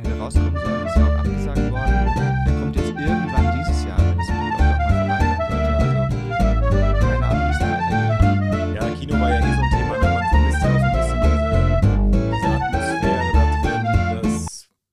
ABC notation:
X:1
M:4/4
L:1/8
Q:"Swing" 1/4=199
K:Dm
V:1 name="Accordion"
z3 d2 e d2 | z3 g2 a g2 | z3 g2 a f2 | z3 b (3a b a g f |
e g a e4- e | z f e ^c (3d e d =c e | f ^f g a g e =f _e | e z3 f g ^g b |
a c f a b g _e f | e6 z2 | z b a ^f g ^g a b | a2 g f2 z3 |]
V:2 name="Steel-string acoustic guitar"
[D,A,DFA] z [D,A,DFA] z [D,A,DFA] z [D,A,DFA] z | [D,G,B,DG] z [D,G,B,DG] z [D,G,B,DG] z [D,G,B,DG] z | [D,A,DFA] z [D,A,DFA] z [D,A,DFA] z [D,A,DFA] z | [D,A,DFA] z [D,A,DFA] z [D,A,DFA] z [D,A,DFA] z |
[D,G,B,DG] z [D,G,B,DG] z [D,G,B,DG] z [D,G,B,DG] z | [D,G,B,DG] z [D,G,B,DG] z [D,G,B,DG] z [D,G,B,DG] z | [D,A,DFA] z [D,A,DFA] z [D,A,DFA] z [D,A,DFA] z | [D,A,DFA] z [D,A,DFA] z [D,A,DFA] z [D,A,DFA] z |
[D,F,B,DA] z [D,F,B,DA] z [D,F,B,DA] z [D,F,B,DA] z | [D,F,B,DA] z [D,F,B,DA] z [D,F,B,DA] z [D,F,B,DA] z | [E,G,^CEA] z [E,G,CEA] z [E,G,CEA] z [E,G,CEA] z | [D,A,DFA] z [D,A,DFA] z [D,A,DFA] z [D,A,DFA] z |]
V:3 name="Upright bass" clef=bass
D,,2 E,,2 F,,2 D,,2 | G,,,2 A,,,2 B,,,2 C,,2 | D,,2 E,,2 F,,2 E,,2 | D,,2 F,,2 E,,2 D,,2 |
G,,2 E,,2 D,,2 C,,2 | B,,,2 A,,,2 G,,,2 B,,,2 | D,,2 F,,2 A,,2 G,,2 | F,,2 E,,2 D,,2 C,,2 |
B,,, z F,,2 D,,2 C,,2 | B,,,2 D,,2 F,,,2 G,,,2 | A,,,2 ^C,, z E,,2 F,,2 | D,,2 A,,2 F,,2 E,,2 |]